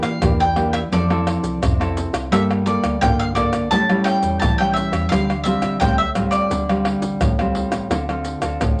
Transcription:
Already playing: nylon-string guitar E3
0.03 fm bass A#2, mandolin F5, pandeiro, tamborim, maracas
0.22 fm bass E2, nylon-string guitar E3 A#3 D4 G4, pandeiro, tamborim, maracas, surdo
0.40 mandolin G5, pandeiro, maracas
0.56 nylon-string guitar A#3 D4 G4, pandeiro, tamborim
0.73 mandolin E5, pandeiro, tamborim, maracas
0.92 fm bass F2, nylon-string guitar F3 C4 E4 A4, mandolin D5, pandeiro, maracas, surdo
1.10 nylon-string guitar C4 E4 A4, pandeiro, tamborim, maracas
1.27 pandeiro, tamborim, maracas
1.43 fm bass C2, pandeiro, maracas
1.61 fm bass F2, nylon-string guitar C3, pandeiro, tamborim, maracas, surdo
1.79 nylon-string guitar C4 E4 A4, pandeiro, tamborim, maracas
1.97 pandeiro, maracas
2.13 fm bass C2, pandeiro, tamborim, maracas
2.31 fm bass G2, nylon-string guitar G3 A#3 F4 A4, mandolin E5, pandeiro, tamborim, maracas, surdo
2.51 pandeiro, tamborim, maracas
2.66 nylon-string guitar A#3 F4 A4, mandolin D5, pandeiro, maracas
2.84 fm bass D2, pandeiro, tamborim, maracas
3.01 fm bass G2, nylon-string guitar D3 A#3 F4 A4, mandolin G5, pandeiro, tamborim, maracas, surdo
3.19 mandolin F5, pandeiro, maracas
3.35 nylon-string guitar A#3 F4 A4, mandolin D5, pandeiro, tamborim, maracas, surdo
3.53 pandeiro, tamborim, maracas
3.71 nylon-string guitar A2 G3 C#4 E4, fm bass A2, mandolin A5, pandeiro, maracas, surdo
3.89 nylon-string guitar G3 C#4 E4, pandeiro, tamborim, maracas
4.04 mandolin G5, pandeiro, tamborim
4.23 fm bass E2, pandeiro, maracas
4.40 fm bass A2, nylon-string guitar E3, mandolin A5, pandeiro, tamborim, maracas, surdo
4.58 nylon-string guitar G3 C#4 E4, mandolin G5, pandeiro, tamborim, maracas
4.74 mandolin E5, pandeiro, maracas
4.92 fm bass E2, pandeiro, tamborim, maracas
5.09 fm bass D2, nylon-string guitar D3 G3 C4 F4, mandolin F5, pandeiro, tamborim, maracas, surdo
5.30 pandeiro, tamborim, maracas
5.44 nylon-string guitar G3 C4 F4, mandolin E5, pandeiro, maracas
5.62 fm bass A1, pandeiro, tamborim, maracas
5.80 fm bass D2, nylon-string guitar A2 G3 C4 F4, mandolin G5, pandeiro, tamborim, maracas, surdo
5.98 mandolin E5, pandeiro, maracas
6.15 nylon-string guitar G3 C4 F4, pandeiro, tamborim, maracas, surdo
6.31 mandolin D5, pandeiro, tamborim, maracas
6.50 fm bass D2, nylon-string guitar D3, pandeiro, maracas, surdo
6.69 nylon-string guitar G3 C4 F4, pandeiro, tamborim, maracas
6.85 pandeiro, tamborim
7.01 fm bass A1, pandeiro, maracas
7.21 fm bass D2, nylon-string guitar A2, pandeiro, tamborim, maracas, surdo
7.39 nylon-string guitar G3 C4 F4, pandeiro, tamborim, maracas
7.55 pandeiro
7.71 fm bass A1, pandeiro, tamborim, maracas
7.90 fm bass D2, nylon-string guitar D3 C4 F4 A4, pandeiro, tamborim, maracas, surdo
8.09 nylon-string guitar C4 F4 A4, pandeiro, tamborim, maracas
8.25 pandeiro, maracas
8.42 fm bass D2, nylon-string guitar C4 F4 A4, pandeiro, tamborim, maracas
8.61 fm bass D2, nylon-string guitar A2, pandeiro, tamborim, maracas, surdo

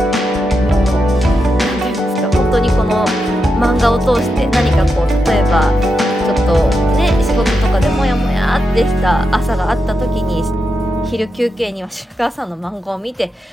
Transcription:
Already playing: tine electric piano G3 D4, analog synth pad F#4 G4 B4 D5
0.00 tine electric piano A4 B4 F#5
0.13 finger snap, muted clean electric guitar stroke, snare, clap, closed hi-hat, shaker
0.34 trombone section B2 A3 D4, muted fingered electric bass stroke, shaker
0.51 fingered electric bass B1, clean electric guitar D4, closed hi-hat, shaker
0.69 trombone section C#3 A3 C#4, clean electric guitar E4, kick, shaker
0.86 trombone section B2 A3 D4, muted clean electric guitar stroke, closed hi-hat, shaker
1.09 shaker
1.21 trombone section F#2 D3 B3, clean electric guitar E4, kick, snare, closed hi-hat
1.44 clean electric guitar D4, shaker
1.60 finger snap, snare, clap, closed hi-hat, shaker
1.79 clean electric guitar F#4, shaker
1.95 tine electric piano G3 D4 A4, muted clean electric guitar stroke, closed hi-hat, shaker
1.99 tine electric piano B4 F#5
2.15 clean electric guitar D4, closed hi-hat, shaker
2.32 fingered electric bass F#1, trombone section D#3 C#4 F#4, analog synth pad F#3 D#4 F#4, tine electric piano F#3 D#4 G#4 A4 F#5, clean electric guitar F#4, kick, closed hi-hat, shaker
2.53 shaker
2.68 muted clean electric guitar stroke, kick, closed hi-hat, shaker
2.90 tine electric piano F#3 D#4 G#4 A4 F#5, clean electric guitar D#4, shaker
3.06 finger snap, muted clean electric guitar stroke, snare, clap, closed hi-hat, shaker
3.25 trombone section A2 G#3 D#4, muted fingered electric bass stroke, shaker
3.44 fingered electric bass F#1, tine electric piano F#3 A3 D#4 G#5 A5, clean electric guitar C#4, kick, closed hi-hat, shaker
3.62 trombone section A2 G#3 C#4, clean electric guitar D#4, shaker
3.79 fingered electric bass F#1, trombone section A2 G#3 D#4, muted clean electric guitar stroke, closed hi-hat, shaker
4.00 shaker
4.15 trombone section F#2 E3 B3, clean electric guitar D#4, snare, closed hi-hat
4.36 fingered electric bass A1, clean electric guitar C#4, shaker
4.53 fingered electric bass D2, analog synth pad D3 C4 D4 E4 A4, tine electric piano D3 D4 E4 B4 C5 F#5, finger snap, snare, clap, closed hi-hat, shaker
4.71 clean electric guitar E4, kick, shaker
4.88 fingered electric bass G#1, muted clean electric guitar stroke, closed hi-hat, shaker
5.09 clean electric guitar D4, closed hi-hat, shaker
5.25 fingered electric bass G1, trombone section B2 A3 E4, tine electric piano G3 D4 A4 B4 F#5, analog synth pad G4 A4 B4, clean electric guitar G4, closed hi-hat, shaker
5.45 snare, shaker
5.62 muted clean electric guitar stroke, closed hi-hat, shaker
5.82 tine electric piano G3 D4 A4 B4 G5, clean electric guitar F#4, closed hi-hat, shaker
5.99 finger snap, muted clean electric guitar stroke, snare, clap, closed hi-hat, shaker
6.18 trombone section B2 A3 D4, muted fingered electric bass stroke, shaker
6.36 fingered electric bass B1, clean electric guitar D4, closed hi-hat, shaker
6.55 trombone section C#3 A3 C#4, clean electric guitar E4, kick, closed hi-hat, shaker
6.72 fingered electric bass G1, trombone section B2 A3 D4, muted clean electric guitar stroke, closed hi-hat, shaker
6.94 shaker
7.07 trombone section F#2 D3 B3, clean electric guitar E4, kick, snare, closed hi-hat
7.29 fingered electric bass F#1, clean electric guitar D4, snare, closed hi-hat, shaker
7.46 fingered electric bass G1, finger snap, snare, clap, closed hi-hat, shaker
7.64 clean electric guitar F#4, shaker
7.80 fingered electric bass F#1, trombone section A2 G#3 D#4, tine electric piano F#3 D#4, analog synth pad F#3 D#4 F#4 G#4, clean electric guitar C#4, kick, crash, shaker
7.84 tine electric piano A3 G#4 F#5

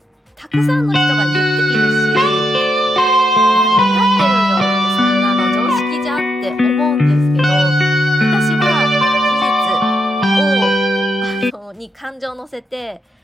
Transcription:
0.54 clean electric guitar D3
0.94 clean electric guitar C5, lead electric guitar F#5
1.35 clean electric guitar F#4
1.75 clean electric guitar A3
2.15 clean electric guitar F#4, lead electric guitar D5
2.55 clean electric guitar C5
2.96 clean electric guitar F#4, lead electric guitar C5
3.36 clean electric guitar A3
3.77 clean electric guitar G3, lead electric guitar B4
4.17 clean electric guitar B4, lead electric guitar E5
4.57 clean electric guitar F#4, lead electric guitar D5
4.98 clean electric guitar B3
5.39 clean electric guitar F#4
5.78 clean electric guitar B4
6.18 clean electric guitar F#4
6.59 clean electric guitar B3
7.00 clean electric guitar D3
7.39 clean electric guitar C5
7.44 lead electric guitar F#5
7.81 clean electric guitar F#4
8.21 clean electric guitar A3
8.61 clean electric guitar F#4, lead electric guitar D5
9.01 clean electric guitar C5
9.42 clean electric guitar F#4
9.82 clean electric guitar A3
10.22 clean electric guitar G3, lead electric guitar G5
10.62 clean electric guitar B4
11.43 clean electric guitar B3

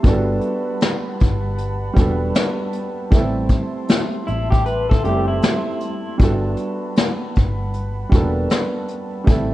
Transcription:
Already playing: ambient pad G3 A5
0.03 fingered electric bass G1, felt piano G3 B3 D4, ambient pad F#5 B5, kick, closed hi-hat
0.07 felt piano F#4 A4
0.41 closed hi-hat
0.81 snare, closed hi-hat
1.20 fingered electric bass G1, kick, closed hi-hat
1.58 closed hi-hat
1.94 fingered electric bass E1, felt piano G3 B3 D4, kick, closed hi-hat
1.98 felt piano F#4 A4
2.35 snare, closed hi-hat
2.73 closed hi-hat
3.11 fingered electric bass A1, felt piano G3 A3 B3, ambient pad E5 C6, kick, closed hi-hat
3.15 felt piano E4 A4
3.20 felt piano C4
3.49 kick, closed hi-hat
3.88 snare, closed hi-hat
4.27 fingered electric bass A1, clean electric guitar E4, closed hi-hat
4.51 clean electric guitar G4, kick
4.66 clean electric guitar B4, closed hi-hat
4.89 clean electric guitar A4, kick
5.04 fingered electric bass F#1, felt piano G3 A3 C4, clean electric guitar G4, closed hi-hat
5.08 felt piano E4 G4
5.16 felt piano A4
5.28 clean electric guitar E4
5.42 snare, closed hi-hat
5.80 closed hi-hat
6.18 fingered electric bass G1, felt piano G3 B3 D4, ambient pad F#5 B5, kick, closed hi-hat
6.22 felt piano F#4 A4
6.57 closed hi-hat
6.96 snare, closed hi-hat
7.35 fingered electric bass G1, kick, closed hi-hat
7.73 closed hi-hat
8.09 fingered electric bass E1, felt piano G3 A#3 D4, kick, closed hi-hat
8.14 felt piano B3 F#4 A4
8.50 snare, closed hi-hat
8.88 closed hi-hat
9.24 fingered electric bass A1, felt piano G3 A3 C4, ambient pad E5 C6, kick, closed hi-hat
9.29 felt piano E4 A4

